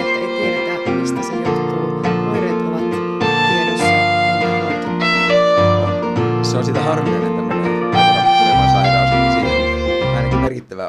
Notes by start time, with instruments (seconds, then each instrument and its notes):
Already playing: steel-string acoustic guitar G3 A#3 F4 G4
0.00 violin C5
0.27 violin C5
0.42 steel-string acoustic guitar A#3 F4 G4
0.56 steel-string acoustic guitar G3 A#3 F4 G4
0.85 steel-string acoustic guitar C3 G3 A#3 F4 G4
1.15 steel-string acoustic guitar G3 A#3 F4 G4
1.31 steel-string acoustic guitar A#3 F4 G4
1.45 steel-string acoustic guitar A#2 D3 F3 A#3 F4 A4
2.03 steel-string acoustic guitar A#2 D3 F3 A#3 F4 A4
2.34 steel-string acoustic guitar F3 A#3 F4 A4
2.49 steel-string acoustic guitar F3 A#3 F4 A4
2.77 steel-string acoustic guitar F3 A#3 F4 A4
2.91 steel-string acoustic guitar F3 A#3 F4 A4
3.21 steel-string acoustic guitar A#2 D3 F3 A#3 F4 A4, violin A5
3.50 steel-string acoustic guitar F3 A#3 F4 A4
3.66 steel-string acoustic guitar F3 A#3 F4 A4
3.79 steel-string acoustic guitar G2 D3 F3 A#3 D4 A#4, violin F5
4.40 steel-string acoustic guitar G2 D3 F3 A#3 D4 A#4
4.68 steel-string acoustic guitar F3 A#3 D4 A#4
4.85 steel-string acoustic guitar F3 A#3 D4 A#4
5.01 violin E5
5.14 steel-string acoustic guitar F3 A#3 D4 A#4
5.27 steel-string acoustic guitar F3 A#3 D4 A#4, violin D5
5.56 steel-string acoustic guitar G2 D3 F3 A#3 D4 A#4
5.86 steel-string acoustic guitar F3 A#3 D4 A#4
6.02 steel-string acoustic guitar F3 A#3 D4 A#4
6.16 steel-string acoustic guitar A#2 D3 F3 A#3 F4 A4
6.74 steel-string acoustic guitar A#2 D3 F3 A#3 F4 A4
7.05 steel-string acoustic guitar F3 A#3 F4 A4
7.21 steel-string acoustic guitar F3 A#3 F4 A4
7.51 steel-string acoustic guitar F3 A#3 F4 A4, pedal steel guitar C4 A4
7.63 steel-string acoustic guitar F3 A#3 F4 A4, pedal steel guitar D4 A#4
7.81 pedal steel guitar F4 D5
7.92 steel-string acoustic guitar A#2 D3 F3 A#3 F4 A4, violin G5
8.22 steel-string acoustic guitar F3 A#3 F4 A4, violin G5
8.39 steel-string acoustic guitar F3 A#3 F4 A4
8.51 upright bass C2, steel-string acoustic guitar C3 G3 A#3 F4 G4
8.84 violin F5
9.11 steel-string acoustic guitar C3 G3 A#3 F4 G4
9.41 upright bass D2, steel-string acoustic guitar G3 A#3 F4 G4, violin C5
9.58 steel-string acoustic guitar A#3 F4 G4
9.75 violin C5
9.86 steel-string acoustic guitar A#3 F4 G4
10.01 upright bass C2, steel-string acoustic guitar G3 A#3 F4 G4
10.31 steel-string acoustic guitar C3 G3 A#3 F4 G4